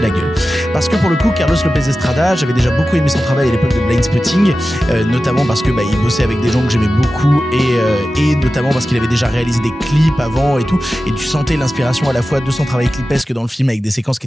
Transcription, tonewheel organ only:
Already playing: E3 F#3 A3 C#4 F#4
0.37 G#3 B3 C#4
2.58 E4
4.81 F#3 A3 C#4 F#4
7.03 E3 G#3 B3 D#4
9.25 E3 G#3 B3 C#4 F#4
11.48 F#3 A3 F#4

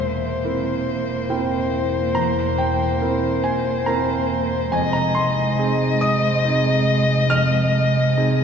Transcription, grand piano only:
Already playing: E2 E5
0.44 C4 E4 A#4
1.29 C4 E4 A#4 G5
2.15 E2 A#5
2.58 G5
3.01 C4 E4 A#4
3.44 G#5
3.86 C4 E4 A#4 A#5
4.72 F2 G#5
4.93 A#5
5.14 C6
5.59 C4 D#4 G#4
6.01 D#6
6.45 C4 D#4 G#4
7.30 F2 F6
8.17 C4 D#4 G#4

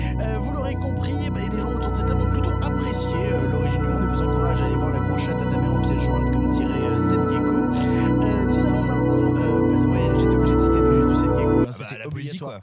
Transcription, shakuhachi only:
0.99 A4
2.85 B4
3.80 A4
4.75 B4
4.80 A4
4.88 B4
6.60 A4
9.91 G4
10.37 A4
11.30 B4

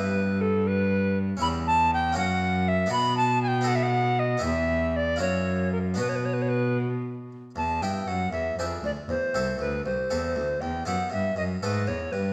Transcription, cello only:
Already playing: G2
1.42 E2
2.17 F#2
2.92 B2
4.44 E2
5.20 F#2
5.99 B2
7.56 E2
7.82 G2
8.07 F#2
8.32 E2
8.57 F2
8.83 D2
9.09 E2
9.35 C2
9.60 D2
9.86 C2
10.11 E2
10.36 D2
10.61 E2
10.86 F#2
11.13 G2
11.37 F#2
11.63 G#2
11.89 E2
12.14 G2

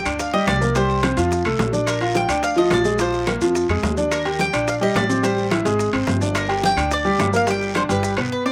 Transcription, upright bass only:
0.05 D2
0.47 C2
1.17 F2
1.45 C2
1.59 A#1
2.28 D2
2.70 A#1
3.41 F2
3.69 F2
3.83 D#2
4.53 A#1
4.95 A1
5.65 G#1
5.93 G#1
6.07 G1
6.76 D2
7.19 G1
7.90 G1
8.17 B1

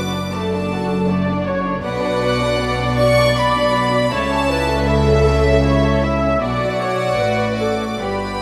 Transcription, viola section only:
Already playing: B4
0.34 A4
1.08 D5
1.46 C#5
1.83 B4
2.60 D5
4.13 C#5
4.50 B4
4.87 A4
5.64 C#5
6.03 E5
6.41 D5
6.81 C#5
7.20 B4
7.60 A4
8.00 B4

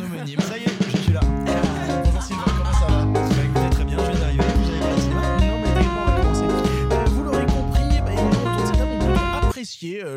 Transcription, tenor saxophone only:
4.83 D#4
4.91 C#4
5.11 F4
5.41 D#4
5.75 F#4
5.83 F4
6.16 F#4
6.24 G#4
8.17 D#4
8.24 C#4
8.45 F4
8.74 D#4
9.08 F#4
9.16 F4

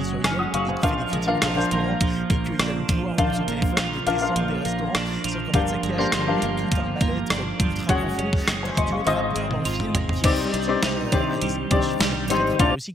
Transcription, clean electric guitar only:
Already playing: F#3 G#3
0.25 C#4
0.54 F#3
0.83 F3
1.13 G#3
1.28 A#3
1.42 F3
1.72 A#3
2.01 F3
2.31 A#3
2.60 D4
2.89 F3
3.19 F3
3.48 A#3
3.77 F3
4.07 A#3
4.36 F3
4.66 A#3
4.95 D4
5.25 F3
5.54 F3
5.84 G#3
5.98 A#3
6.13 F3
6.43 A#3
6.72 F3
7.01 A#3
7.30 D4
7.60 F3
7.89 G#3
8.19 C#4
8.48 G#3
8.78 C#4
9.07 D#3
9.36 C4
9.65 F4
9.95 G#3
10.24 G3
10.54 D4
10.83 D#4
11.13 D4
11.42 G3
11.71 D4
12.01 G3
12.31 D#4
12.60 F3

